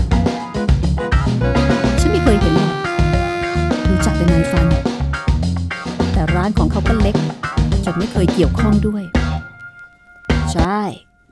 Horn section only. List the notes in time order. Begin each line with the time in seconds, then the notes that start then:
0.54 G#3 B3 F4 B4
0.98 G#3 B3 F4 B4
1.41 G#3 B3 F4 B4
1.70 G#3 B3 F4 B4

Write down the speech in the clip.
ฉันไม่เคยเห็นหล่อนรู้จักแต่นายฟานิกแต่ร้านของเขาก็เล็กจนไม่เคยเกี่ยวข้องด้วยใช่